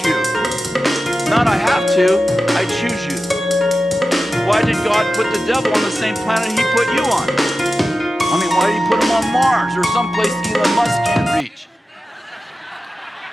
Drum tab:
CC |------------------------------------------------|------------------------------------------------|------------------------------------------------|------------------------------------------------|
HH |x-----x-----x-x-x-x-----x--x--x-x-x-x-----o-----|x-----x-----x-----x-----x-----x-----x-----x-x-x-|x-----x-----x-----x-----x-----x-----x-----o-----|x-----x-----x-----x-----x-----x-----x-----x-x-x-|
CP |------------------------x-----------------------|------------------------x-----------------------|------------------------x-----------------------|------------------------x-----------------------|
SD |------------r--------r--o-----------------------|---------------------r--o-----------------------|---------------------r--o-----------------------|---------------------r--o-----------------------|
BD |---------------------------------------o--o-----|------------------------------------------------|---------------------------------------o--------|------------------------------------------------|

CC |------------------------------------------------|x-----------------------------------------------|------------------------------------------------|
HH |x-----x-----x-x-x-x-----x--x--x-x-x-------------|x-----x--x--x-----------x-----x-----x-----------|x-----------x-----x-----x-----x-----x-----o-----|
CP |------------------------x-----------------------|------------------------x-----------------------|------------------------x-----------------------|
SD |------------r--------r--o-----------o-----------|------------r--------r--o-----------------------|------------r--------r--o-----------------------|
BD |------------------------------------o-----------|------------------------------------------------|---------------------------------------o--------|